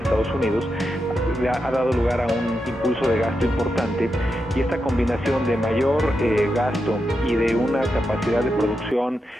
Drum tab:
HH |xxxxx-xxxxxxxxxx|xxxxx-xxxxxxxxxx|xxxxx-xxxxxxxxxx|
SD |----o-------o---|----o-------o---|----o-------o---|
BD |o-----o---o-----|--o---o-o-o-----|o-----o---o-----|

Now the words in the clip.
Estados Unidos, ha, dado lugar a un impulso de gasto importante y esta combinación de mayor eh, gasto y de una capacidad de producción